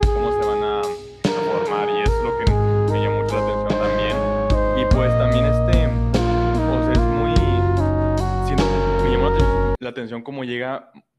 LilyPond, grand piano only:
\new Staff \with { instrumentName = "Grand piano" } { \time 6/8 \key bes \minor \tempo 4. = 49 r2. | aes8 ees'8 aes8 ees'8 aes8 ees'8 | bes8 bes8 bes8 bes8 bes8 bes8 | ges8 des'8 ges8 des'8 ges8 des'8 | }